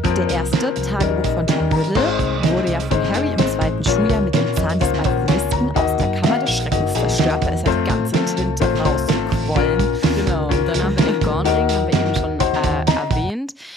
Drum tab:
CC |----------------|x---------------|----------------|----------------|
HH |x-x-x-x-x-x-x-ox|--x-x-xxx-x-x-x-|x-x-x-xxx-x-x-x-|x-x-x-xxx-x-xxx-|
SD |----o-------o---|----oo---o--o---|----oo---o--o---|----o-------o---|
BD |o-------o-o---o-|o-o-----o-----o-|o-o---o-o-o---o-|o-o-----o-----o-|

CC |----------------|----------------|----------------|
HH |x-x-x-x-x-x-x-o-|x-x-x-x-x-x-x-x-|x-x-x-x-x-x-x-x-|
SD |----oo---o--o---|----oo------o---|----oo---o--o---|
BD |o-o-----o-o---o-|o-o---o-o-----o-|------o-o-o---o-|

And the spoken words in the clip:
Der erste, Tagebuch von Tom Riddle, wurde ja von Harry im zweiten Schuljahr mit dem Zahn des Basilisken aus der Kammer des Schreckens zerstört. Da ist ja die ganze Tinte rausgequollen. Genau, dann haben wir den Gornring, haben wir eben schon äh, erwähnt,